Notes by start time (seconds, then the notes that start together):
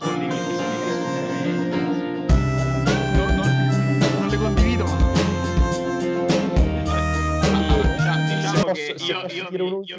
0.01 A#2 D3 F3 A#3 D4 A#4 D5
0.29 F3 A#3 D4 A#4 C5
0.44 F3 A#3 D4 A#4
0.58 A#2 D3 F3 A#3 D4 A#4
0.87 F3 A#3 D4 A#4
1.01 F3 A#3 D4 A#4
1.16 D4
1.29 F3 A#3 D4 A#4
1.43 F3 A#3 D4 A#4
1.57 F3 A#3 D4 A#4
1.71 A#2 D3 F3 A#3 D4 A#4
1.86 F3 A#3 D4 A#4
2.00 F3
2.14 F3 A#3 D4 A#4
2.29 C2 C3 G3 D4 E4 G4 E5, kick, closed hi-hat
2.57 E3 G3 D4 E4 G4, closed hi-hat
2.71 D4 E4 G4
2.85 C3 E3 G3 D4 E4 G4 G5, snare, closed hi-hat
3.13 G3 D4 E4 G4, kick, closed hi-hat
3.27 D4 E4 G4, kick
3.41 C3 D4 G5, closed hi-hat
3.56 D4 E4 G4
3.70 E3 G3 D4 E4 G4 E5, closed hi-hat
3.86 D4 E4 G4
4.00 C3 G3 D4 E4 G4, snare, closed hi-hat
4.14 D4 E4 G4
4.27 C2 E3 D5, closed hi-hat
4.42 D4 E4 G4
4.56 F2 F3 C4 F4 A4 D5, kick, closed hi-hat
4.85 C3 F3 C4 F4 A4 C5, closed hi-hat
4.98 C4 F4 A4, kick
5.13 F3 C4 F4 A4, snare, closed hi-hat
5.41 F3 A3 C4 F4 A4, closed hi-hat
5.56 C4 F4 A4, kick
5.71 F3 C4, closed hi-hat
5.84 C4 F4 A4
5.99 F3 C4 F4 A4, closed hi-hat
6.14 C4 F4 A4
6.28 F3 A3 C4 F4 A4, snare, closed hi-hat
6.42 C4 F4 A4
6.57 D#2 D#3 G3 A#3 D#4 A#4, kick, closed hi-hat
6.85 D#2 D#3 D#5, closed hi-hat
7.13 G3 A#3 D#4 A#4, closed hi-hat
7.28 A#3 D#4 A#4
7.42 D#3 G3 A#3 D#4 A#4 G5, snare, closed hi-hat
7.70 G3 A#3 D#4 A#4, kick, closed hi-hat
7.84 A#3 D#4 A#4, kick
7.98 D#3 D#4 G5, closed hi-hat
8.13 A#3 D#4 A#4
8.27 D#3 G3 A#3 D#4 A#4, closed hi-hat
8.42 A#3 D#4 A#4
8.55 D#3 G3 A#3 D#4 A#4 D#5, snare, closed hi-hat